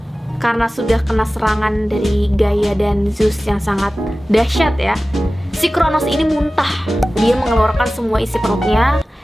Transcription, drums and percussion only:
0.59 brush sweep soft
0.59 kick soft
0.88 snare soft
0.88 hi-hat pedal medium
1.07 snare soft
1.17 brush sweep soft
1.17 kick soft
1.46 snare soft
1.46 hi-hat pedal soft
1.75 brush sweep soft
1.75 kick soft
2.04 snare medium
2.04 hi-hat pedal medium
2.34 brush sweep soft
2.34 kick soft
2.62 snare medium
2.62 hi-hat pedal medium
2.92 brush sweep soft
2.92 kick soft
3.20 snare medium
3.20 hi-hat pedal soft
3.38 snare soft
3.49 brush sweep soft
3.49 kick soft
3.78 snare medium
3.78 hi-hat pedal soft
4.07 brush sweep soft
4.07 kick soft
4.37 snare medium
4.37 hi-hat pedal soft
4.65 brush sweep soft
4.65 kick soft
4.95 snare medium
4.95 hi-hat pedal soft
5.14 snare soft
5.24 brush sweep soft
5.24 kick soft
5.53 snare medium
5.53 hi-hat pedal medium
5.82 brush sweep soft
5.82 kick soft
6.11 snare medium
6.11 hi-hat pedal soft
6.29 snare soft
6.40 brush sweep soft
6.40 kick soft
6.59 snare soft
6.69 snare medium
6.69 hi-hat pedal soft
6.88 snare soft
6.99 brush sweep soft
6.99 kick soft
7.17 snare medium
7.17 ride medium
7.27 hi-hat pedal medium
7.45 snare soft
7.56 brush sweep soft
7.56 kick soft
7.74 kick soft
7.85 snare medium
7.85 hi-hat pedal medium
8.15 brush sweep soft
8.15 kick soft
8.43 snare medium
8.43 hi-hat pedal medium
8.62 snare soft
8.73 brush sweep soft
8.73 kick soft

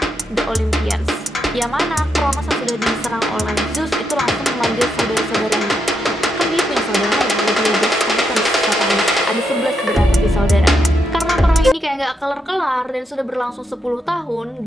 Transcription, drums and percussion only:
0.02 snare medium
0.20 closed hi-hat medium
0.37 snare medium
0.55 closed hi-hat medium
0.73 snare medium
0.73 closed hi-hat soft
0.91 closed hi-hat medium
1.08 snare medium
1.26 closed hi-hat medium
1.35 struck metal medium
1.44 snare medium
1.62 closed hi-hat medium
1.79 snare medium
1.97 closed hi-hat medium
2.15 snare medium
2.15 closed hi-hat soft
2.33 closed hi-hat medium
2.51 snare medium
2.69 closed hi-hat medium
2.82 struck metal medium
2.86 snare medium
3.04 closed hi-hat medium
3.22 snare medium
3.39 closed hi-hat medium
3.48 struck metal soft
3.57 snare medium
3.57 closed hi-hat soft
3.75 closed hi-hat medium
3.92 snare medium
4.10 closed hi-hat medium
4.19 struck metal medium
4.28 kick loud
4.28 snare medium
4.46 snare medium
4.46 closed hi-hat medium
4.63 kick loud
4.63 snare medium
4.81 snare medium
4.81 closed hi-hat medium
4.99 kick loud
4.99 snare medium
4.99 closed hi-hat soft
5.17 snare medium
5.17 closed hi-hat medium
5.34 kick medium
5.34 snare medium
5.52 snare medium
5.52 closed hi-hat medium
5.61 struck metal medium
5.70 kick loud
5.70 snare medium
5.88 snare medium
5.88 closed hi-hat medium
6.05 kick loud
6.05 snare medium
6.23 snare medium
6.23 closed hi-hat medium
6.41 kick medium
6.41 snare medium
6.41 closed hi-hat soft
6.59 snare medium
6.59 closed hi-hat medium
6.76 kick loud
6.76 snare medium
6.94 snare medium
6.94 closed hi-hat medium
7.03 struck metal medium
7.12 kick loud
7.12 snare medium
7.21 snare medium
7.30 snare medium
7.30 closed hi-hat medium
7.39 snare medium
7.47 kick loud
7.47 snare medium
7.56 snare medium
7.65 snare medium
7.65 closed hi-hat medium
7.74 snare medium
7.83 kick loud
7.83 snare loud
7.83 closed hi-hat soft
7.92 snare medium
8.01 snare medium
8.01 closed hi-hat medium
8.10 snare medium
8.18 kick medium
8.18 snare loud
8.36 snare loud
8.36 closed hi-hat medium
8.45 snare medium
8.45 struck metal medium
8.54 kick loud
8.54 snare loud
8.63 snare medium
8.72 snare loud
8.72 closed hi-hat medium
8.81 snare medium
8.90 kick loud
8.90 snare loud
8.99 snare medium
9.08 snare loud
9.08 closed hi-hat medium
9.17 snare medium
9.79 cross-stick medium
9.87 cross-stick medium
9.96 kick loud
10.14 closed hi-hat medium
10.50 closed hi-hat medium
10.67 snare loud
10.67 closed hi-hat soft
10.85 closed hi-hat medium
11.20 closed hi-hat medium
11.29 tambourine soft
11.29 struck metal medium
11.38 kick loud
11.56 closed hi-hat medium

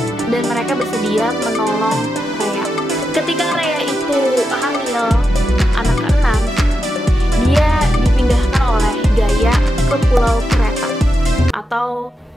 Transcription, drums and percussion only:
0.07 closed hi-hat medium
0.19 closed hi-hat medium
0.32 high conga medium
0.44 open hi-hat loud
0.44 high conga medium
0.57 closed hi-hat medium
0.68 closed hi-hat medium
0.81 closed hi-hat soft
0.81 high bongo medium
0.81 high woodblock medium
0.93 open hi-hat loud
1.06 closed hi-hat medium
1.18 closed hi-hat medium
1.30 closed hi-hat soft
1.42 open hi-hat loud
1.42 high bongo medium
1.55 closed hi-hat soft
1.55 high woodblock medium
1.67 closed hi-hat medium
1.91 open hi-hat loud
1.91 mid tom loud
2.04 closed hi-hat medium
2.16 closed hi-hat medium
2.16 high bongo medium
2.40 open hi-hat loud
2.53 closed hi-hat soft
2.65 closed hi-hat medium
2.78 closed hi-hat soft
2.78 high woodblock medium
2.89 open hi-hat loud
3.02 closed hi-hat medium
3.02 high bongo medium
3.14 closed hi-hat medium
3.27 closed hi-hat soft
3.39 open hi-hat loud
3.51 closed hi-hat soft
3.51 mid tom medium
3.51 high conga medium
3.51 high woodblock medium
3.63 closed hi-hat medium
3.76 closed hi-hat soft
3.88 open hi-hat loud
3.88 mid tom loud
4.01 closed hi-hat medium
4.12 closed hi-hat medium
4.25 closed hi-hat soft
4.25 high conga medium
4.37 open hi-hat loud
4.37 high conga medium
4.50 closed hi-hat soft
4.62 closed hi-hat medium
4.75 closed hi-hat soft
4.75 high bongo medium
4.75 high woodblock medium
4.86 open hi-hat loud
4.99 closed hi-hat soft
5.11 kick loud
5.11 closed hi-hat loud
5.24 closed hi-hat soft
5.35 open hi-hat loud
5.35 high bongo medium
5.48 closed hi-hat soft
5.60 kick loud
5.60 clap loud
5.60 closed hi-hat loud
5.73 clap soft
5.73 closed hi-hat soft
5.85 open hi-hat loud
5.85 mid tom medium
5.98 closed hi-hat soft
5.98 high woodblock medium
6.09 kick loud
6.09 closed hi-hat loud
6.09 high bongo medium
6.22 closed hi-hat soft
6.34 kick medium
6.34 open hi-hat loud
6.47 closed hi-hat soft
6.58 kick loud
6.58 clap loud
6.58 closed hi-hat medium
6.71 closed hi-hat soft
6.83 open hi-hat loud
6.96 closed hi-hat soft
6.96 high bongo medium
7.07 kick loud
7.07 closed hi-hat medium
7.20 closed hi-hat soft
7.32 open hi-hat loud
7.45 closed hi-hat soft
7.45 mid tom medium
7.45 high conga medium
7.56 kick loud
7.56 clap loud
7.56 closed hi-hat medium
7.69 closed hi-hat soft
7.81 open hi-hat loud
7.81 mid tom loud
7.94 closed hi-hat soft
7.94 high woodblock medium
8.06 kick loud
8.06 closed hi-hat loud
8.19 closed hi-hat soft
8.19 high conga medium
8.30 kick medium
8.30 open hi-hat loud
8.30 high conga medium
8.43 closed hi-hat soft
8.55 kick loud
8.55 clap loud
8.55 closed hi-hat medium
8.68 closed hi-hat soft
8.68 high bongo medium
8.80 open hi-hat loud
8.93 closed hi-hat soft
9.04 kick loud
9.04 closed hi-hat medium
9.17 closed hi-hat soft
9.29 open hi-hat loud
9.29 high bongo medium
9.42 closed hi-hat soft
9.53 kick loud
9.53 clap loud
9.53 closed hi-hat medium
9.66 clap soft
9.66 closed hi-hat soft
9.78 open hi-hat loud
9.78 mid tom loud
9.91 closed hi-hat soft
9.91 high woodblock medium
10.03 kick loud
10.03 closed hi-hat medium
10.03 high bongo medium
10.15 closed hi-hat soft
10.27 kick medium
10.27 open hi-hat loud
10.40 closed hi-hat soft
10.51 kick loud
10.51 clap loud
10.51 closed hi-hat medium
10.65 closed hi-hat soft
10.76 open hi-hat loud
10.89 closed hi-hat soft
10.89 high bongo medium
11.01 kick loud
11.01 closed hi-hat medium
11.14 closed hi-hat soft
11.25 open hi-hat loud
11.38 closed hi-hat soft
11.38 mid tom medium
11.38 high conga medium

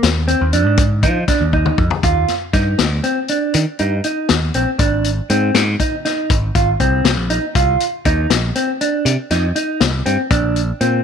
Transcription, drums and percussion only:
0.03 snare loud
0.03 closed hi-hat medium
0.28 closed hi-hat medium
0.53 closed hi-hat medium
0.77 kick loud
0.77 closed hi-hat medium
1.03 kick medium
1.03 closed hi-hat medium
1.28 kick medium
1.28 snare soft
1.28 closed hi-hat medium
1.53 kick medium
1.66 mid tom medium
1.78 kick medium
1.90 floor tom medium
2.03 kick medium
2.03 closed hi-hat medium
2.28 snare soft
2.28 closed hi-hat soft
2.53 kick medium
2.53 snare soft
2.53 closed hi-hat soft
2.79 snare medium
2.79 closed hi-hat medium
3.04 closed hi-hat medium
3.28 closed hi-hat medium
3.54 closed hi-hat medium
3.79 closed hi-hat medium
4.04 closed hi-hat medium
4.29 snare loud
4.29 closed hi-hat medium
4.54 closed hi-hat medium
4.79 kick medium
4.79 closed hi-hat medium
5.04 closed hi-hat medium
5.30 closed hi-hat medium
5.55 snare medium
5.55 closed hi-hat medium
5.80 kick medium
5.80 closed hi-hat medium
6.05 snare soft
6.05 closed hi-hat medium
6.30 kick loud
6.30 closed hi-hat medium
6.55 kick medium
6.55 closed hi-hat medium
6.80 kick medium
6.80 closed hi-hat medium
7.05 snare loud
7.05 closed hi-hat medium
7.30 closed hi-hat medium
7.55 kick loud
7.55 closed hi-hat medium
7.80 closed hi-hat medium
8.05 kick medium
8.05 closed hi-hat medium
8.30 snare loud
8.30 closed hi-hat medium
8.55 closed hi-hat medium
8.81 closed hi-hat medium
9.06 closed hi-hat medium
9.30 snare soft
9.30 closed hi-hat medium
9.56 closed hi-hat medium
9.81 snare loud
9.81 closed hi-hat medium
10.06 closed hi-hat medium
10.30 kick loud
10.30 closed hi-hat medium
10.56 closed hi-hat medium
10.81 closed hi-hat medium

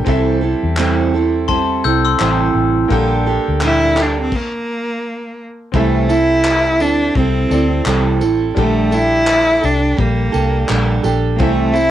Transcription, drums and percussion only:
0.07 kick loud
0.77 clap loud
1.48 kick loud
2.19 clap medium
2.90 kick loud
3.61 clap loud
3.97 clap medium
4.32 kick loud
4.32 crash medium
5.74 kick loud
6.10 tambourine medium
6.45 clap loud
6.80 tambourine medium
7.15 kick loud
7.51 tambourine medium
7.86 clap loud
8.21 tambourine medium
8.57 kick loud
8.92 tambourine medium
9.27 clap loud
9.64 tambourine medium
9.99 kick medium
10.34 tambourine medium
10.69 clap loud
11.04 tambourine medium
11.40 kick loud
11.76 tambourine medium

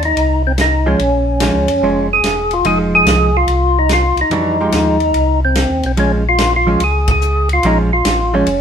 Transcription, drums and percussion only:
0.03 ride soft
0.17 ride medium
0.58 snare medium
0.58 hi-hat pedal medium
0.58 ride medium
0.99 ride soft
1.40 snare medium
1.40 hi-hat pedal medium
1.40 ride medium
1.68 ride medium
2.24 snare medium
2.24 hi-hat pedal soft
2.24 ride medium
2.51 ride soft
2.65 ride medium
3.07 snare medium
3.07 hi-hat pedal medium
3.07 ride medium
3.48 ride medium
3.89 snare medium
3.89 hi-hat pedal medium
3.89 ride medium
4.17 ride soft
4.31 ride soft
4.72 snare medium
4.72 hi-hat pedal soft
4.72 ride medium
5.00 ride soft
5.14 ride medium
5.55 snare medium
5.55 hi-hat pedal soft
5.55 ride medium
5.83 ride soft
5.97 ride soft
6.38 snare medium
6.38 hi-hat pedal medium
6.38 ride medium
6.80 ride medium
7.08 kick medium
7.08 ride medium
7.21 hi-hat pedal medium
7.49 ride soft
7.63 ride medium
8.05 snare medium
8.05 hi-hat pedal medium
8.05 ride medium
8.47 ride medium

